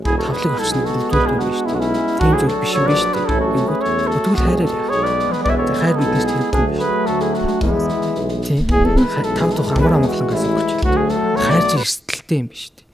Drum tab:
SD |--o-oooo|--o-oooo|--o-oooo|--o-oooo|
BD |o-------|o-------|o-------|o-------|

SD |--o-oooo|--o-oooo|--o-oooo|--oooooo|
BD |o-------|o-------|o-------|o-------|

SD |--o-oooo|--o-oooo|--o-oooo|
BD |o-------|o-------|o-------|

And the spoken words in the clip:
тавлаг орчныг бүрдүүлдэг юм биш тий. Тийм зүйл биш юм биш тий. Гингүүд өтгөл хайраар яах. Аха. Тэг хайр биднэрт хэрэггүй юм биш. Тав тухаа сонгоё. Тий. Тав тух амар амгалангаа сонгоч л дээ. Хайр чи эрсдэлтэй юм биш тий.